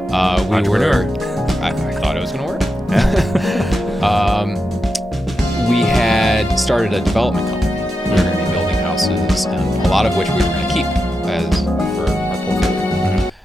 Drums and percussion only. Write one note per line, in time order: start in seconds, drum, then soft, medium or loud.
0.09 closed hi-hat soft
0.24 closed hi-hat soft
0.24 high conga medium
0.37 kick loud
0.37 snare medium
0.37 clap medium
0.52 closed hi-hat soft
0.52 muted conga soft
0.64 open hi-hat medium
0.64 low conga medium
0.80 closed hi-hat medium
0.92 kick loud
0.92 closed hi-hat medium
0.92 low conga medium
1.09 closed hi-hat soft
1.20 closed hi-hat medium
1.36 closed hi-hat soft
1.36 high conga medium
1.48 kick loud
1.48 snare loud
1.48 clap medium
1.63 muted conga soft
1.63 high conga loud
1.76 closed hi-hat medium
1.76 low conga medium
1.92 closed hi-hat soft
2.04 kick loud
2.04 closed hi-hat medium
2.04 muted conga soft
2.21 closed hi-hat soft
2.32 closed hi-hat soft
2.48 closed hi-hat soft
2.48 high conga medium
2.61 kick loud
2.61 snare loud
2.61 clap medium
2.77 muted conga soft
2.88 open hi-hat medium
2.88 low conga medium
3.04 closed hi-hat medium
3.15 kick loud
3.15 closed hi-hat medium
3.15 low conga medium
3.32 muted conga soft
3.44 closed hi-hat medium
3.60 closed hi-hat soft
3.60 high conga medium
3.72 kick loud
3.72 snare loud
3.72 clap medium
3.88 muted conga soft
3.88 high conga medium
4.00 open hi-hat medium
4.00 low conga medium
4.15 closed hi-hat soft
4.28 kick loud
4.28 closed hi-hat medium
4.55 closed hi-hat soft
4.71 closed hi-hat soft
4.71 high conga medium
4.84 kick loud
4.84 snare medium
5.11 snare medium
5.11 low conga medium
5.27 snare medium
5.39 kick loud
5.39 crash loud
5.39 muted conga soft
5.39 low conga medium
5.55 muted conga soft
5.66 closed hi-hat medium
5.83 closed hi-hat soft
5.83 high conga medium
5.95 kick loud
5.95 snare loud
5.95 clap loud
6.11 muted conga soft
6.11 high conga loud
6.23 closed hi-hat medium
6.23 low conga medium
6.38 closed hi-hat soft
6.50 kick loud
6.50 closed hi-hat medium
6.50 muted conga soft
6.79 closed hi-hat soft
6.94 snare soft
6.94 closed hi-hat medium
6.94 high conga medium
7.06 kick loud
7.06 snare loud
7.06 clap medium
7.06 high conga medium
7.23 muted conga soft
7.34 open hi-hat medium
7.34 low conga medium
7.49 closed hi-hat medium
7.62 kick loud
7.62 closed hi-hat medium
7.62 muted conga soft
7.62 low conga medium
7.78 closed hi-hat soft
7.89 closed hi-hat medium
8.06 closed hi-hat medium
8.06 high conga medium
8.17 kick loud
8.17 snare loud
8.17 clap loud
8.17 muted conga soft
8.33 closed hi-hat soft
8.33 high conga medium
8.46 closed hi-hat medium
8.46 low conga medium
8.61 closed hi-hat soft
8.73 kick loud
8.73 closed hi-hat medium
8.73 muted conga soft
8.90 muted conga soft
9.01 closed hi-hat soft
9.17 closed hi-hat medium
9.17 high conga medium
9.29 kick loud
9.29 snare loud
9.29 clap medium
9.29 muted conga soft
9.29 high conga medium
9.57 open hi-hat medium
9.57 low conga medium
9.72 closed hi-hat medium
9.85 kick loud
9.85 closed hi-hat medium
9.85 muted conga soft
9.85 low conga medium
10.12 closed hi-hat medium
10.28 closed hi-hat soft
10.28 high conga medium
10.40 kick loud
10.40 snare loud
10.40 clap medium
10.40 muted conga soft
10.56 closed hi-hat soft
10.56 muted conga soft
10.56 high conga medium
10.68 closed hi-hat medium
10.68 low conga medium
10.83 closed hi-hat soft
10.96 kick loud
10.96 closed hi-hat medium
10.96 muted conga soft
11.12 closed hi-hat soft
11.12 muted conga soft
11.23 closed hi-hat soft
11.39 closed hi-hat medium
11.39 high conga medium
11.52 kick loud
11.52 snare loud
11.52 clap medium
11.52 muted conga soft
11.52 high conga medium
11.67 closed hi-hat soft
11.79 open hi-hat medium
11.79 low conga medium
11.95 closed hi-hat medium
12.07 kick loud
12.07 closed hi-hat loud
12.07 low conga medium
12.34 closed hi-hat medium
12.51 closed hi-hat soft
12.51 high conga medium
12.62 kick loud
12.62 snare loud
12.62 clap loud
12.62 muted conga soft
12.78 closed hi-hat soft
12.78 high conga loud
12.91 open hi-hat medium
12.91 low conga medium
13.05 closed hi-hat soft
13.18 kick loud
13.18 snare medium
13.18 muted conga soft